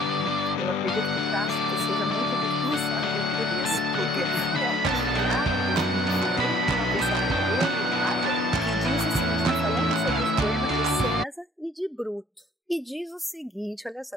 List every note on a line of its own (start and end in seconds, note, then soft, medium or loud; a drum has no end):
0.00 0.25 G2 medium
0.00 0.25 D3 medium
0.00 0.26 G3 medium
0.00 0.26 B3 medium
0.00 1.15 B3 medium
0.00 0.28 D4 medium
0.00 1.16 G4 medium
0.00 0.52 D5 medium
0.00 4.82 D5 medium
0.26 0.55 G2 medium
0.26 0.56 D3 medium
0.26 0.56 G3 medium
0.26 0.57 B3 medium
0.26 0.58 D4 medium
0.56 0.85 G2 medium
0.56 0.86 D3 medium
0.56 0.86 G3 medium
0.56 0.87 B3 medium
0.56 0.88 D4 medium
0.87 1.16 G2 loud
0.87 1.16 D3 medium
0.87 1.16 G3 loud
0.87 1.17 B3 loud
0.87 1.18 D4 loud
0.87 1.46 F#5 loud
1.17 1.47 D3 loud
1.17 1.48 F#3 loud
1.17 6.66 F#3 medium
1.17 1.49 A3 loud
1.17 4.83 A3 medium
1.17 1.49 D4 loud
1.48 1.79 D3 medium
1.48 1.80 F#3 medium
1.48 1.80 A3 medium
1.48 1.81 D4 medium
1.48 2.10 D5 medium
1.80 2.09 D3 medium
1.80 2.10 F#3 medium
1.80 2.10 A3 medium
1.80 2.12 D4 medium
2.10 2.40 D3 medium
2.10 2.41 F#3 medium
2.10 2.41 A3 medium
2.10 2.42 D4 medium
2.10 2.74 D5 medium
2.41 2.70 D3 medium
2.41 2.72 F#3 medium
2.41 2.71 A3 medium
2.41 2.73 D4 medium
2.72 3.01 D3 loud
2.72 3.03 F#3 loud
2.72 3.02 A3 loud
2.72 3.03 D4 loud
2.72 3.03 F#5 medium
3.03 3.32 D3 loud
3.03 3.33 F#3 loud
3.03 3.33 A3 loud
3.03 3.34 D4 loud
3.03 3.65 F#5 medium
3.33 3.62 D3 medium
3.33 3.64 F#3 medium
3.33 3.64 A3 medium
3.33 3.65 D4 medium
3.64 3.92 D3 medium
3.64 3.94 F#3 medium
3.64 3.93 A3 medium
3.64 3.95 D4 medium
3.64 3.95 A5 loud
3.64 3.93 A6 medium
3.94 4.24 D3 medium
3.94 4.25 F#3 medium
3.94 4.25 A3 medium
3.94 4.26 D4 medium
3.94 4.58 F#5 medium
3.94 4.52 F#6 medium
4.25 4.54 D3 medium
4.25 4.55 F#3 medium
4.25 4.55 A3 medium
4.25 4.56 D4 medium
4.55 4.84 D3 medium
4.55 4.85 F#3 medium
4.55 4.84 A3 loud
4.55 4.86 D4 loud
4.55 4.87 B5 loud
4.55 4.85 B6 medium
4.85 5.34 B1 loud
4.85 5.15 B2 loud
4.85 5.16 F#3 loud
4.85 5.16 B3 loud
4.85 8.50 B3 medium
4.85 5.17 D4 loud
4.85 8.50 D5 medium
4.85 5.18 A5 loud
4.85 5.15 A6 medium
4.85 kick loud
4.85 clap loud
4.85 crash loud
5.15 5.45 B2 medium
5.15 5.46 F#3 medium
5.15 5.46 B3 medium
5.15 5.47 D4 medium
5.15 5.75 G5 loud
5.15 5.75 G6 medium
5.15 ride medium
5.31 clap medium
5.46 6.20 F#2 medium
5.46 5.75 B2 medium
5.46 5.76 F#3 medium
5.46 5.76 B3 medium
5.46 5.77 D4 medium
5.46 kick medium
5.46 ride medium
5.76 6.06 B2 medium
5.76 6.07 F#3 medium
5.76 6.07 B3 medium
5.76 6.08 D4 loud
5.76 6.35 F#5 medium
5.76 6.36 F#6 medium
5.76 snare loud
5.76 clap medium
5.76 ride loud
6.07 6.37 B2 medium
6.07 6.38 F#3 medium
6.07 6.38 B3 medium
6.07 6.39 D4 loud
6.07 ride medium
6.23 clap medium
6.37 6.51 B2 loud
6.37 6.68 B2 medium
6.37 6.68 F#3 medium
6.37 6.69 B3 medium
6.37 6.69 D4 loud
6.37 7.03 B5 loud
6.37 6.97 B6 medium
6.37 ride medium
6.68 6.94 B1 loud
6.68 6.98 B2 medium
6.68 6.99 F#3 loud
6.68 6.99 B3 loud
6.68 7.00 D4 loud
6.68 10.35 E4 medium
6.68 kick loud
6.68 clap medium
6.68 ride loud
6.99 7.25 B1 medium
6.99 7.29 B2 medium
6.99 7.30 F#3 medium
6.99 7.31 B3 medium
6.99 7.31 D4 medium
6.99 7.31 G5 loud
6.99 7.30 G6 medium
6.99 ride medium
7.16 clap medium
7.30 7.55 F#2 medium
7.30 7.60 B2 medium
7.30 7.61 F#3 medium
7.30 7.61 B3 medium
7.30 7.62 D4 medium
7.30 7.63 G5 loud
7.30 7.61 G6 medium
7.30 kick medium
7.30 ride medium
7.61 7.90 B2 medium
7.61 7.91 F#3 medium
7.61 7.92 B3 medium
7.61 7.92 D4 medium
7.61 8.26 F#5 medium
7.61 8.20 F#6 medium
7.61 snare loud
7.61 clap medium
7.61 ride loud
7.92 8.22 B2 medium
7.92 8.23 F#3 medium
7.92 8.23 B3 medium
7.92 8.23 D4 loud
7.92 ride medium
8.08 clap medium
8.22 8.52 B2 loud
8.22 8.52 F#3 medium
8.22 8.53 B3 loud
8.22 8.53 D4 loud
8.22 8.87 A5 loud
8.22 8.81 A6 medium
8.22 ride medium
8.53 9.03 A1 loud
8.53 8.84 A2 loud
8.53 8.84 E3 loud
8.53 11.24 A3 medium
8.53 8.86 A3 loud
8.53 8.85 C#4 loud
8.53 8.86 E4 loud
8.53 10.37 C#5 medium
8.53 kick loud
8.53 clap loud
8.53 crash loud
8.85 9.14 A2 medium
8.85 9.15 E3 medium
8.85 9.17 A3 medium
8.85 9.16 C#4 medium
8.85 9.17 E4 medium
8.85 9.49 F#5 loud
8.85 9.43 F#6 medium
8.85 ride medium
9.00 clap medium
9.15 9.89 E2 medium
9.15 9.46 A2 medium
9.15 9.46 E3 medium
9.15 9.47 A3 medium
9.15 9.48 C#4 medium
9.15 9.48 E4 medium
9.15 kick medium
9.15 ride medium
9.46 9.76 A2 medium
9.46 9.76 E3 medium
9.46 9.77 A3 medium
9.46 9.77 C#4 medium
9.46 9.78 E4 loud
9.46 9.95 E5 medium
9.46 9.90 E6 medium
9.46 snare loud
9.46 clap medium
9.46 ride loud
9.77 10.06 A2 medium
9.77 10.07 E3 medium
9.77 10.07 A3 medium
9.77 10.08 C#4 medium
9.77 10.08 E4 loud
9.77 ride medium
9.92 10.09 F#5 medium
9.92 10.08 F#6 medium
9.92 clap medium
10.07 10.20 C#2 medium
10.07 10.37 A2 loud
10.07 10.37 E3 loud
10.07 10.37 A3 loud
10.07 10.37 C#4 loud
10.07 10.37 E4 loud
10.07 10.40 E5 medium
10.07 10.38 E6 medium
10.07 ride medium
10.38 10.63 D2 loud
10.38 10.68 D3 loud
10.38 10.69 A3 loud
10.38 10.69 D4 loud
10.38 10.70 F#4 loud
10.38 11.24 F#4 medium
10.38 11.24 D5 loud
10.38 11.24 D5 medium
10.38 11.24 D6 medium
10.38 kick loud
10.38 clap loud
10.38 ride loud
10.69 10.94 D2 medium
10.69 10.99 D3 medium
10.69 10.99 A3 medium
10.69 11.00 D4 medium
10.69 11.00 F#4 medium
10.69 clap soft
10.69 ride medium
10.85 clap loud
11.00 11.24 A1 medium
11.00 11.24 D3 medium
11.00 11.24 A3 medium
11.00 11.24 D4 medium
11.00 11.24 F#4 loud
11.00 kick medium
11.00 ride medium